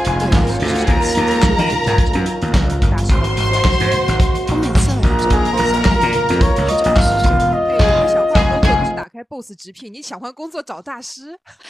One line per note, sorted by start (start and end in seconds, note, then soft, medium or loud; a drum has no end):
0.00 0.86 D#3 medium
0.00 0.84 G#3 medium
0.00 0.86 C4 medium
0.00 3.05 F4 loud
0.00 0.32 G#4 loud
0.00 0.29 C5 medium
0.00 0.31 G#5 loud
0.05 0.29 F1 medium
0.05 closed hi-hat medium
0.20 closed hi-hat soft
0.33 0.56 G#1 medium
0.33 kick loud
0.33 snare loud
0.33 clap medium
0.33 muted conga soft
0.42 0.49 A#3 medium
0.42 0.49 A#4 medium
0.47 0.55 C4 medium
0.47 0.55 C5 medium
0.47 closed hi-hat medium
0.47 muted conga soft
0.54 0.61 C#4 medium
0.54 0.61 C#5 medium
0.60 0.84 D2 medium
0.60 0.69 D#4 medium
0.60 0.68 D#5 medium
0.60 open hi-hat medium
0.60 low conga medium
0.69 0.76 F4 medium
0.69 0.77 F5 medium
0.75 0.83 F#4 medium
0.75 0.83 F#5 medium
0.75 closed hi-hat medium
0.83 0.89 G#4 medium
0.83 0.89 G#5 medium
0.87 1.11 D#2 medium
0.87 3.07 D#3 medium
0.87 3.07 F#3 medium
0.87 3.08 C#4 medium
0.87 2.78 A#4 loud
0.87 2.78 A#5 loud
0.87 kick loud
0.87 closed hi-hat medium
1.02 closed hi-hat medium
1.02 muted conga soft
1.15 1.39 D#2 loud
1.15 closed hi-hat medium
1.15 high conga medium
1.31 closed hi-hat medium
1.42 muted slap bass stroke medium
1.42 kick loud
1.42 snare loud
1.42 clap medium
1.42 muted conga soft
1.42 high conga medium
1.58 1.69 D#3 loud
1.58 closed hi-hat medium
1.58 muted conga soft
1.58 high conga medium
1.70 closed hi-hat medium
1.70 low conga medium
1.86 1.97 G#2 medium
1.86 snare soft
1.86 closed hi-hat soft
1.86 low conga medium
1.98 kick loud
1.98 closed hi-hat medium
1.98 high conga medium
2.13 2.25 F#2 medium
2.13 closed hi-hat medium
2.26 closed hi-hat medium
2.42 2.54 D#2 medium
2.42 closed hi-hat soft
2.54 2.77 C#2 medium
2.54 kick loud
2.54 snare loud
2.54 clap medium
2.54 muted conga soft
2.70 closed hi-hat medium
2.82 3.05 G1 medium
2.82 kick medium
2.82 closed hi-hat medium
2.82 low conga medium
2.98 closed hi-hat medium
3.09 3.33 G#1 loud
3.09 7.48 C#3 medium
3.09 7.48 G#3 medium
3.09 5.01 A#3 medium
3.09 5.01 F#4 medium
3.09 4.72 C5 loud
3.09 4.72 C6 loud
3.09 kick loud
3.09 closed hi-hat medium
3.24 closed hi-hat medium
3.24 muted conga soft
3.37 3.60 G#1 loud
3.37 closed hi-hat medium
3.37 high conga medium
3.53 closed hi-hat medium
3.64 kick loud
3.64 snare loud
3.64 clap medium
3.64 muted conga soft
3.64 high conga medium
3.80 3.90 G#2 medium
3.80 closed hi-hat medium
3.80 high conga medium
3.92 closed hi-hat medium
3.92 low conga medium
4.08 4.18 G#1 loud
4.08 snare soft
4.08 closed hi-hat soft
4.08 low conga medium
4.20 kick loud
4.20 closed hi-hat loud
4.20 high conga medium
4.35 closed hi-hat medium
4.35 muted conga soft
4.47 4.76 A#1 loud
4.47 closed hi-hat medium
4.63 closed hi-hat soft
4.75 4.98 G#1 medium
4.75 kick loud
4.75 snare loud
4.75 clap medium
4.90 closed hi-hat medium
4.90 muted conga soft
5.03 5.49 A#1 medium
5.03 7.50 A#3 medium
5.03 9.03 F4 loud
5.03 7.21 A#4 loud
5.03 7.21 A#5 loud
5.03 kick loud
5.03 closed hi-hat medium
5.03 low conga medium
5.19 closed hi-hat medium
5.30 5.55 G#4 loud
5.30 kick loud
5.30 closed hi-hat medium
5.30 muted conga soft
5.45 closed hi-hat soft
5.45 muted conga soft
5.53 5.61 C5 medium
5.58 5.82 A#1 loud
5.58 6.14 A#4 loud
5.58 closed hi-hat medium
5.58 high conga medium
5.74 closed hi-hat soft
5.85 kick loud
5.85 snare loud
5.85 clap medium
5.85 high conga medium
6.01 6.12 A#2 loud
6.01 closed hi-hat medium
6.01 muted conga soft
6.01 high conga medium
6.13 6.43 A#4 loud
6.13 closed hi-hat medium
6.13 low conga medium
6.29 6.40 F2 medium
6.29 closed hi-hat medium
6.29 low conga medium
6.41 6.71 C#5 loud
6.41 kick loud
6.41 closed hi-hat medium
6.41 muted conga soft
6.41 high conga medium
6.56 6.68 C#2 loud
6.56 closed hi-hat medium
6.56 muted conga soft
6.68 6.99 D#5 loud
6.68 closed hi-hat medium
6.84 6.95 A#1 medium
6.84 closed hi-hat soft
6.96 7.20 G#1 medium
6.96 7.55 F5 loud
6.96 kick loud
6.96 snare loud
6.96 clap medium
7.12 closed hi-hat medium
7.12 muted conga soft
7.24 7.52 E1 medium
7.24 kick loud
7.24 closed hi-hat medium
7.24 low conga medium
7.40 closed hi-hat medium
7.51 9.03 D#3 medium
7.51 9.03 G#3 medium
7.51 9.03 C4 medium
7.51 9.03 D#5 loud
7.79 7.99 F1 loud
7.79 8.00 G#4 medium
7.79 8.00 G#5 medium
7.79 kick loud
7.79 snare loud
7.79 crash medium
8.35 8.55 F1 medium
8.35 8.55 G#4 loud
8.35 8.55 G#5 loud
8.35 kick loud
8.35 snare loud
8.63 8.83 F1 loud
8.63 8.83 G#4 loud
8.63 8.83 G#5 loud
8.63 kick loud
8.63 snare loud